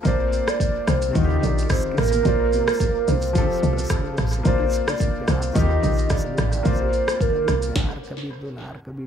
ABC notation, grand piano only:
X:1
M:4/4
L:1/8
Q:"Swing 16ths" 1/4=109
K:Bb
V:1 name="Grand piano"
[B,Fcd]4 [E,EF_G=G]4 | [B,Fcd]4 [F,FGA]4 | [B,Fcd]4 [E,EFG]4 | [B,Fcd]4 z4 |]